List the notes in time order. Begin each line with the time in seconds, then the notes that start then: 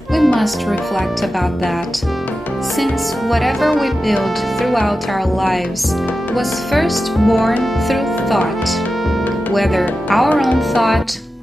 0.08 A#1 F4 C5, davul low
0.33 D3 A#3 G4 A#4, davul high
0.53 F2 F4 C5, davul high
0.76 D3 A#3 D5, davul high
0.82 A#4
0.89 davul high
0.98 A#1 A#4, davul high, davul low
1.03 D5
1.21 D3 A#3, davul high
1.41 F2, davul low
1.63 D3 A#3, davul high
1.83 D3 A#3, davul high
2.02 F1 G4, davul low
2.07 C4
2.26 C3 A3 D4, davul high
2.30 F4
2.46 C2 C4 G4, davul high
2.69 C3 A3 F4 A4, davul high
2.80 davul high
2.89 F1 F4 A4, davul high, davul low
3.12 C3 A3 G4 A#4, davul high
3.32 C2 F4, davul low
3.37 A4
3.54 C3 A3 A4, davul high
3.58 C5
3.73 C3 A3 G4 A#4, davul high
3.92 F1 F4 A4, davul low
4.04 davul high
4.17 C3 A3, davul high
4.26 davul high
4.36 C2, davul high
4.59 C3 A3, davul high
4.80 F1, davul high, davul low
5.04 C3 A3, davul high
5.25 C2, davul low
5.35 davul high
5.46 C3 A3, davul high
5.56 davul high
5.65 C3 A3, davul high
5.84 F2 F3 A3, davul low
5.89 C4 G4
6.08 davul high
6.28 C2 F4, davul high
6.33 C4
6.52 davul high
6.62 davul high
6.72 F2 C4 G4, davul high, davul low
6.96 davul high
7.16 C2 F4 A4, davul low
7.38 davul high
7.57 F4 A4, davul high
7.75 F2, davul low
8.01 F4 A#4
8.18 C2, davul high
8.41 F4 A4, davul high
8.48 E4 G4
8.52 F4 A4, davul high
8.61 F2, davul high, davul low
8.85 F4 A#4, davul high
9.04 C2, davul low
9.27 davul high
9.46 davul high
9.64 D2 F3 D4 F4 A4, davul low
9.88 E4 G4, davul high
10.08 A1 F4 A4, davul high
10.32 A#4, davul high
10.36 G4
10.41 davul high
10.52 D2 F4 A#4, davul high, davul low
10.75 A4 C5, davul high
10.94 A1 F4, davul low
10.99 A#4